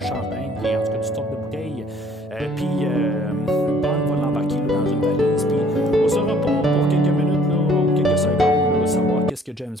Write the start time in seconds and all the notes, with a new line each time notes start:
Already playing: G2 B3 E4
0.04 F#5
0.15 E5
0.23 F#5
0.32 E5
0.56 A2 A3
0.62 E4 C#5
2.40 D3 A4
2.60 F#3
2.78 F#4
2.96 D4
3.12 F#3
3.31 D4
3.48 F#4 C#5
3.68 D4
3.83 D3 D5
4.00 G3
4.17 B3
4.33 G3
4.51 B3
4.69 G3 B4
4.86 B3 G4
5.02 G3 B4
5.19 A2 A4
5.38 G3
5.57 E3
5.75 C#4 G4
5.93 E3 A4
6.11 G3 B4
6.28 E3 C#5
6.47 C#4 E5
6.64 D3 D5
6.82 F#3
6.99 D4
7.17 F#3
7.34 D4
7.53 F#3
7.69 D4 F#4
7.88 F#3
8.05 F#2 D5
8.23 A3
8.40 A4 F#5
8.56 D4
8.74 A3
8.93 F#3
9.09 A4